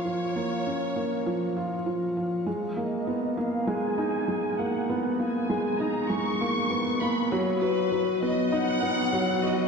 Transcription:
<<
  \new Staff \with { instrumentName = "Violin section" } { \time 4/4 \key gis \dorian \tempo 4 = 99 cis''2. r4 | r8 dis''4 eis''8 gis''4. fis''8 | r8 gis''4 ais''8 cis'''4. b''8 | r8 b'4 dis''8 fis''4. dis''8 | }
  \new Staff \with { instrumentName = "Felt piano" } { \time 4/4 \key gis \dorian eis8 ais8 cis'8 ais8 eis8 eis'8 eis8 eis8 | gis8 ais8 b8 ais8 gis8 dis'8 gis8 ais8 | b8 ais8 gis8 dis'8 gis8 ais8 b8 ais8 | fis8 fis'8 fis8 b8 dis'8 b8 fis8 fis'8 | }
>>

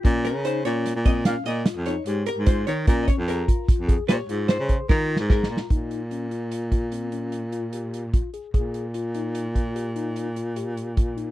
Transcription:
<<
  \new Staff \with { instrumentName = "Hollow-body jazz guitar" } { \time 7/4 \key bes \dorian \tempo 4 = 148 r8 bes'8 c''8 des''4 ees''8 f''8 ees''4 des''4 bes'8 c''8 des''8 | bes'16. ees''32 des''8 bes'4 r4 des''4 c''4 bes'4 bes'4 | r1. r4 | r1. r4 | }
  \new Staff \with { instrumentName = "Tine electric piano" } { \time 7/4 \key bes \dorian des'4 ees'8 des'4 c'8 des'8 f'4 ees'8 g'4 f'8 ees'8 | des'4 aes'8 f'4 aes'8 g'8 f'4 aes'8 f'4 aes'8 f'8 | ees'4 des'8 f'4 f'8 c'8 des'4 f'8 g'4 f'8 aes'8 | aes'4 f'8 ees'4 f'8 g'8 ees'4 f'8 g'4 f'8 ees'8 | }
  \new Staff \with { instrumentName = "Baritone saxophone" } { \clef bass \time 7/4 \key bes \dorian bes,8. des8. bes,8. bes,8. bes,16 r16 bes,8 r16 f,8 r16 aes,8 r16 aes,8. ees8 | bes,8 r16 f,8. r8. f,8 r16 bes,16 r16 aes,8. des8 r16 ees8. aes,8. bes,16 r16 | bes,1.~ bes,16 r8. | bes,1.~ bes,4 | }
  \new DrumStaff \with { instrumentName = "Drums" } \drummode { \time 7/4 <hh bd>8 <hh sn>8 hh8 hh8 <hh sn>8 <hh bd>8 <hh sn>8 hh8 <hh sn>8 hh8 hh8 hh8 <hh bd>8 hh8 | <hh bd>8 <hh bd>8 hh8 <hh bd>8 <hh bd>8 <hh bd>8 <hh sn>8 hh8 <hh sn>8 <hh bd>8 \tuplet 3/2 { <bd sn>8 r8 sn8 <bd sn>8 sn8 sn8 } | <hh bd>8 hh8 hh8 hh8 hh8 <hh bd>8 hh8 hh8 hh8 hh8 hh8 hh8 <hh bd>8 hh8 | <hh bd>8 hh8 hh8 hh8 hh8 <hh bd>8 hh8 hh8 hh8 hh8 hh8 hh8 <hh bd>8 hh8 | }
>>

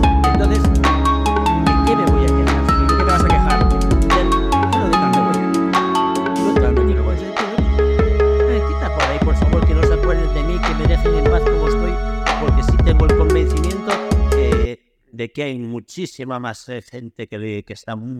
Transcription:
<<
  \new Staff \with { instrumentName = "Synth bell" } { \time 4/4 \key cis \minor \tempo 4 = 147 r8 dis'''8 r4 cis'''8 cis'''8 r4 | dis'''2~ dis'''8 e'''8 dis'''8 e'''8 | r8 dis'''8 r4 cis'''8 cis'''8 r4 | dis'''2 cis'''8 a''4. |
r1 | r1 | r1 | r1 |
r1 | }
  \new Staff \with { instrumentName = "Synth pluck" } { \time 4/4 \key cis \minor gis''8 fis''2~ fis''8 gis''8 a''8 | gis''8 gis''2.~ gis''8 | gis''8 fis''2~ fis''8 gis''8 a''8 | gis''8 gis''2.~ gis''8 |
gis'8 fis'2~ fis'8 gis'8 a'8 | gis'8 gis'2.~ gis'8 | gis'8 fis'2~ fis'8 gis'8 a'8 | gis'8 gis'2.~ gis'8 |
gis'8 fis'2~ fis'8 gis'8 a'8 | }
  \new Staff \with { instrumentName = "Ambient pad" } { \time 4/4 \key cis \minor << { <e cis' dis'>1~ | <e cis' dis'>1 | <fis cis' e'>1~ | <fis cis' e'>1 |
<gis' dis'' e''>1~ | <gis' dis'' e''>1 | <a fis''>1~ | <a fis''>1 |
<gis' cis'' dis''>1 | } \\ { gis'1~ | gis'1 | a'1~ | a'1 |
cis'''1~ | cis'''1~ | cis'''1~ | cis'''1~ |
cis'''1 | } >> }
  \new Staff \with { instrumentName = "Felt piano" } { \time 4/4 \key cis \minor cis8 e8 gis8 cis'8 dis'4 gis8 e8 | cis8 e8 gis8 cis'8 dis'4 gis8 e8 | fis8 a8 cis'8 e'4. cis'8 a8 | fis8 a8 cis'8 e'8 fis'4 cis'8 a8 |
r1 | r1 | r1 | r1 |
r1 | }
  \new Staff \with { instrumentName = "808-style bass" } { \clef bass \time 4/4 \key cis \minor cis,8. cis,8. cis,2~ cis,8 | cis,8 r8 cis,4. cis,4~ cis,16 cis,16 | fis,,8. fis,,8. fis,,4. fis,8. fis,,16 | r1 |
cis,4. r4 cis,4 cis,8~ | cis,2~ cis,8 cis,8 cis,16 cis,16 cis,8 | fis,,2~ fis,,8 fis,,4 fis,,8~ | fis,,2~ fis,,8 fis,,8 fis,,16 fis,,16 a,,16 fis,,16 |
cis,4. r4 cis,4 cis,8 | }
  \new DrumStaff \with { instrumentName = "Drums" } \drummode { \time 4/4 <hh bd>8 hh16 bd16 hh16 hh16 <hh bd>16 hh16 <hc hh ss>8 hh8 hh16 ss16 hh8 | <hh bd>8 hh8 <hh bd>8 hh8 <hc hh ss>8 <hh bd>8 hh16 ss16 <hh hho>16 <hh bd>16 | <hh bd>8 hh16 bd16 hh16 hh16 <hh bd>16 hh16 <hc hh ss>8 hh8 hh16 ss16 hh8 | hh8 hh8 hh8 hh8 <hc hh>8 hh8 hh16 ss16 hho8 |
bd4 r4 hc8 bd8 r8 bd8 | r4 r4 hc8 bd8 bd16 bd16 bd8 | bd4 r4 hc8 bd8 r8 bd8 | r4 r4 hc8 bd8 bd16 bd16 bd16 bd16 |
<hh bd>8 hh8 \tuplet 3/2 { hh16 hh16 hh16 hh16 r16 r16 } <hc hh>8 <hh bd>8 hh8 <hh bd>8 | }
>>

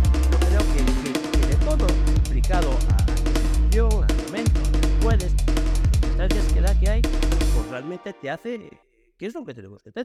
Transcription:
<<
  \new Staff \with { instrumentName = "Analog synth pad" } { \time 4/4 \key d \minor \tempo 4 = 163 <f' a' c'' d''>1 | r1 | r1 | r1 |
r1 | r1 | }
  \new Staff \with { instrumentName = "Sub bass" } { \clef bass \time 4/4 \key d \minor c,4. e,,4 r4 a,,16 e,,16 | g,,2~ g,,8 f,,4.~ | f,,4. a,,4 f,,16 g,,8 r8. | g,,2~ g,,8 f,,4.~ |
f,,4. a,,4 f,,16 g,,16 d,,8 g,,8 | g,,8 r2. r8 | }
  \new DrumStaff \with { instrumentName = "Drums" } \drummode { \time 4/4 <hh bd>16 sn16 hh16 sn16 <hho sn>16 sn16 <hho sn>16 sn16 <hh sn>16 <hho sn>16 sn16 <hh sn>16 <hh sn>16 sn16 <hh sn>16 <hh sn>16 | <hh bd>16 sn16 hh16 sn16 <hh sn>8 <hh sn>16 bd16 hh8 hh16 sn16 <hh sn>16 sn16 hh16 bd16 | <hh bd>16 sn16 hh16 sn16 <hho sn>16 sn16 hh8 hh8 hh8 <hh sn>16 sn16 hh16 sn16 | <hh bd>16 sn16 hh16 sn16 <hh sn>8 <hh sn>16 bd16 hh8 hh16 sn16 <hh sn>16 sn16 hh16 bd16 |
<hh bd>16 sn8. <hho sn>16 sn16 hh8 hh8 hh8 <hh sn>16 sn16 <hh sn>16 <hh sn>16 | <hho sn>4 r4 r4 r4 | }
>>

